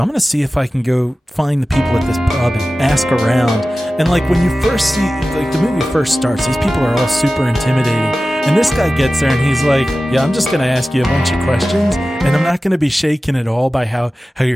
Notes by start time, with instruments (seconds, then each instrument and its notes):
1.72 picked electric bass F1, steel-string acoustic guitar F2 C3 F3 G#3 C4 F4, tenor saxophone D#4, kick, closed hi-hat
2.01 steel-string acoustic guitar F3 G#3 C4 F4, tenor saxophone F4, kick, closed hi-hat
2.29 steel-string acoustic guitar F3 G#3 C4 F4, tenor saxophone D4, cross-stick, closed hi-hat
2.58 steel-string acoustic guitar F3 G#3 C4 F4, closed hi-hat
2.87 steel-string acoustic guitar F2 C3 F3 G#3 C4 F4, tenor saxophone C4, kick, closed hi-hat
3.18 closed hi-hat
3.45 steel-string acoustic guitar F3 G#3 C4 F4, tenor saxophone G#3, cross-stick, closed hi-hat
3.77 closed hi-hat
4.05 picked electric bass C2, steel-string acoustic guitar C3 D#3 C4 D#4 G4, tenor saxophone G3, kick, closed hi-hat
4.35 steel-string acoustic guitar C4 D#4 G4, kick, closed hi-hat
4.63 steel-string acoustic guitar D#3 C4 D#4 G4, cross-stick, closed hi-hat
4.91 steel-string acoustic guitar C4 D#4 G4, closed hi-hat
5.21 steel-string acoustic guitar C3 D#3 C4 D#4 G4, kick, closed hi-hat
5.52 closed hi-hat
5.79 steel-string acoustic guitar D#3 C4 D#4 G4, cross-stick, closed hi-hat
6.09 steel-string acoustic guitar C4 D#4 G4, closed hi-hat
6.38 picked electric bass G#1, steel-string acoustic guitar G#2 D#3 G#3 C4 D#4 G#4, tenor saxophone D#4, kick, closed hi-hat
6.67 steel-string acoustic guitar G#3 C4 D#4 G#4, tenor saxophone F4, kick, closed hi-hat
6.95 steel-string acoustic guitar G#3 C4 D#4 G#4, tenor saxophone D#4, cross-stick, closed hi-hat
7.26 closed hi-hat
7.53 steel-string acoustic guitar G#2 D#3 G#3 C4 D#4 G#4, tenor saxophone D#4, kick, closed hi-hat
7.84 closed hi-hat
8.11 steel-string acoustic guitar G#3 C4 D#4 G#4, cross-stick, closed hi-hat
8.41 steel-string acoustic guitar G#3 C4 D#4 G#4, closed hi-hat
8.68 picked electric bass D#2, steel-string acoustic guitar D#3 A#3 D#4 G4, tenor saxophone G4, kick, closed hi-hat
8.99 steel-string acoustic guitar A#3 D#4 G4, kick, closed hi-hat
9.29 steel-string acoustic guitar D#3 A#3 D#4 G4, cross-stick, closed hi-hat
9.56 steel-string acoustic guitar A#3 D#4 G4, closed hi-hat
9.86 steel-string acoustic guitar D#3 A#3 D#4 G4, kick, closed hi-hat
10.18 closed hi-hat
10.45 steel-string acoustic guitar D#3 A#3 D#4 G4, cross-stick, closed hi-hat
10.76 closed hi-hat
11.02 steel-string acoustic guitar F2 C3 F3 G#3 C4 F4, picked electric bass F2, tenor saxophone G3, kick, crash
11.32 steel-string acoustic guitar F3 G#3 C4 F4, kick
11.61 steel-string acoustic guitar F3 G#3 C4 F4, tenor saxophone G#3, snare, open hi-hat
11.90 steel-string acoustic guitar F3 G#3 C4 F4, tenor saxophone A#3, kick
12.20 picked electric bass F3, tenor saxophone C4, kick, open hi-hat